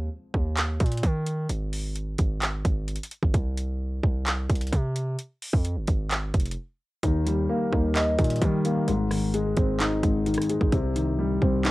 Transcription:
0.34 808-style bass D#2, kick
0.57 clap, closed hi-hat
0.80 808-style bass A#2, kick, closed hi-hat
0.86 closed hi-hat
0.92 closed hi-hat
0.97 closed hi-hat
1.03 808-style bass D#3, kick, closed hi-hat
1.26 closed hi-hat
1.49 808-style bass G#1, closed hi-hat
1.73 open hi-hat
1.95 closed hi-hat
2.18 808-style bass G#1, kick, closed hi-hat
2.42 clap, closed hi-hat
2.65 808-style bass G#1, kick, closed hi-hat
2.88 closed hi-hat
2.96 closed hi-hat
3.03 closed hi-hat
3.11 closed hi-hat
3.23 808-style bass G#1, kick
3.34 808-style bass C2, kick, closed hi-hat
3.57 closed hi-hat
4.03 808-style bass C2, kick
4.26 clap, closed hi-hat
4.49 808-style bass C2, kick, closed hi-hat
4.55 closed hi-hat
4.61 closed hi-hat
4.67 closed hi-hat
4.72 808-style bass C3, kick, closed hi-hat
4.96 closed hi-hat
5.19 closed hi-hat
5.42 open hi-hat
5.53 808-style bass F2, kick
5.65 closed hi-hat
5.76 808-style bass G1
5.87 808-style bass G#1, kick, closed hi-hat
6.11 clap, closed hi-hat
6.34 808-style bass F1, kick, closed hi-hat
6.40 closed hi-hat
6.46 closed hi-hat
6.51 closed hi-hat
7.03 808-style bass D#2, grand piano D#3, kick, closed hi-hat
7.26 grand piano G3, closed hi-hat
7.49 grand piano A#3
7.72 808-style bass D#2, grand piano D#4, kick
7.95 grand piano D#5, clap, closed hi-hat
8.18 808-style bass A#2, grand piano D#3, kick, closed hi-hat
8.24 closed hi-hat
8.30 closed hi-hat
8.36 closed hi-hat
8.42 808-style bass D#3, grand piano G3, kick, closed hi-hat
8.65 grand piano A#3, closed hi-hat
8.88 808-style bass G#1, grand piano G#2, closed hi-hat
9.11 grand piano D#3, cross-stick, open hi-hat
9.34 grand piano G#3, closed hi-hat
9.57 808-style bass G#1, grand piano C4, kick, closed hi-hat
9.80 grand piano D#4, clap, closed hi-hat
10.03 808-style bass G#1, grand piano G#2, kick, closed hi-hat
10.26 grand piano D#3, closed hi-hat
10.34 cross-stick, closed hi-hat
10.42 closed hi-hat
10.50 grand piano G#3, closed hi-hat
10.61 808-style bass G#1, kick
10.72 808-style bass C2, grand piano C3, kick, closed hi-hat
10.96 grand piano D#3, closed hi-hat
11.19 grand piano G3
11.42 808-style bass C2, grand piano C4, kick
11.65 grand piano D#4, clap, closed hi-hat

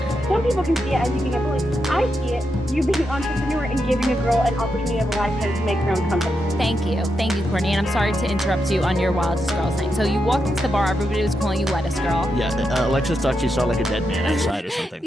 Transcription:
Already playing: sub bass C#2, analog synth pad C#3 C4 D#4 F4, clean electric guitar C4 D#4 F4 G#4, nylon-string guitar C5
0.09 low conga, shaker
0.23 nylon-string guitar A#4, shaker
0.37 high conga
0.50 low conga, shaker
0.65 shaker
0.77 nylon-string guitar G#4, clap, high conga, shaker
0.91 low conga
1.05 nylon-string guitar F#4, shaker
1.17 high conga, shaker
1.32 nylon-string guitar G#4, shaker
1.58 low conga, shaker
1.72 high conga, low conga, shaker
1.85 nylon-string guitar C5, clap, shaker
2.13 shaker
2.28 shaker
2.41 shaker
2.54 high conga, low conga
2.68 shaker
2.82 shaker
2.94 clap, high conga, shaker
3.20 sub bass A1, analog synth pad B2 A3 C#4 G#5, clean electric guitar B3 C#4, shaker
3.24 nylon-string guitar G#4, clean electric guitar G#5
3.36 high conga, low conga, shaker
3.50 shaker
3.77 nylon-string guitar B4, low conga, shaker
3.91 high conga, shaker
4.03 nylon-string guitar C#5, clap, shaker
4.18 low conga
4.32 nylon-string guitar B4, high conga, shaker
4.46 shaker
4.59 nylon-string guitar A4, shaker
4.73 high conga
4.85 low conga, shaker
5.00 low conga, shaker
5.13 nylon-string guitar G#4, clap, high conga, shaker
5.27 low conga
5.38 sub bass D#2, analog synth pad D#3 G3 D4 F4, clean electric guitar A#3 D4 F4, shaker
5.42 nylon-string guitar F4, clean electric guitar G4
5.55 high conga, shaker
5.68 nylon-string guitar G4, shaker
5.81 low conga
5.94 nylon-string guitar A4, low conga, shaker
6.09 high conga, shaker
6.22 nylon-string guitar A#4, clap, shaker
6.50 shaker
6.63 low conga, shaker
6.77 shaker
6.90 high conga
7.04 shaker
7.18 shaker
7.31 clap, high conga, shaker
7.45 low conga
7.59 nylon-string guitar G#4, shaker
7.73 high conga, shaker
7.84 sub bass C#2, analog synth pad C#3 C4 D#4 F4, clean electric guitar C4 D#4 F4, synth arpeggio sound C5, shaker
7.88 clean electric guitar G#4
7.99 low conga
8.12 synth arpeggio sound C#5, low conga, shaker
8.27 synth arpeggio sound C#5, high conga, shaker
8.40 nylon-string guitar C#5, synth arpeggio sound D#5, clap, shaker
8.66 nylon-string guitar C5, high conga, shaker
8.82 low conga, shaker
8.89 nylon-string guitar C5
8.95 nylon-string guitar A#4, synth arpeggio sound C5, shaker
9.09 high conga
9.21 synth arpeggio sound C#5, low conga, shaker
9.36 synth arpeggio sound C#5, shaker
9.49 nylon-string guitar G#4, synth arpeggio sound D#5, clap, high conga, shaker
9.63 low conga
9.77 nylon-string guitar F#4, shaker
9.92 high conga, shaker
10.04 nylon-string guitar G#4, synth arpeggio sound C5, shaker
10.31 synth arpeggio sound C#5, low conga, shaker
10.45 synth arpeggio sound C#5, high conga, low conga, shaker
10.58 nylon-string guitar C5, synth arpeggio sound D#5, clap, shaker
10.86 shaker
11.01 shaker
11.13 synth arpeggio sound C5, shaker
11.27 high conga, low conga
11.40 synth arpeggio sound C#5, shaker
11.55 synth arpeggio sound C#5, shaker
11.68 synth arpeggio sound D#5, clap, high conga, shaker
11.93 sub bass A1, analog synth pad C#3 A3 B3 G#5, clean electric guitar B3 C#4 E4, nylon-string guitar G#4, shaker
11.98 clean electric guitar G#5
12.09 high conga, low conga, shaker
12.22 synth arpeggio sound B4, shaker
12.49 synth arpeggio sound C#5, low conga, shaker
12.63 synth arpeggio sound C#5, high conga, shaker
12.77 nylon-string guitar C#5, synth arpeggio sound E5, clap, shaker
12.90 low conga
13.04 nylon-string guitar B4, high conga, shaker
13.19 shaker
13.31 nylon-string guitar A4, synth arpeggio sound B4, shaker
13.45 high conga
13.59 synth arpeggio sound C#5, low conga, shaker
13.73 nylon-string guitar A4, synth arpeggio sound C#5, low conga, shaker
13.86 synth arpeggio sound E5, clap, high conga, shaker
14.00 low conga
14.11 sub bass D#2, analog synth pad D#3 G3 D4 F4, clean electric guitar A#3 D4 F4, nylon-string guitar C5, shaker
14.15 clean electric guitar G4
14.27 high conga, shaker
14.40 synth arpeggio sound A#4, nylon-string guitar A#4, shaker

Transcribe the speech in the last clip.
some people can see it as you being a bully. I see it you being an entrepreneur and giving a girl an opportunity of a lifetime to make her own company. Thank you. Thank you, Courtney. And I'm sorry to interrupt you on your wildest girls night. So you walked into the bar, everybody was calling you lettuce girl. Yeah, uh, Alexis thought she saw like a dead man outside or something.